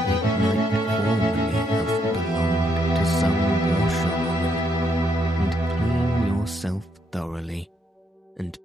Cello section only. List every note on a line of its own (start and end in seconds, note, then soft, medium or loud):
0.08 0.14 E2 soft
0.24 0.30 A2 soft
0.40 0.46 A2 soft
0.56 0.62 A2 soft
0.71 0.78 A2 soft
0.88 0.95 A2 soft
1.04 1.11 A2 soft
1.20 1.26 A2 soft
1.36 1.43 A2 soft
1.53 1.59 A2 soft
1.69 1.76 A2 soft
1.86 1.93 A2 soft
2.04 2.10 A2 soft
2.18 6.21 E2 soft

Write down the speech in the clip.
it might formerly have belonged to some washerwoman, and clean yourself thoroughly, and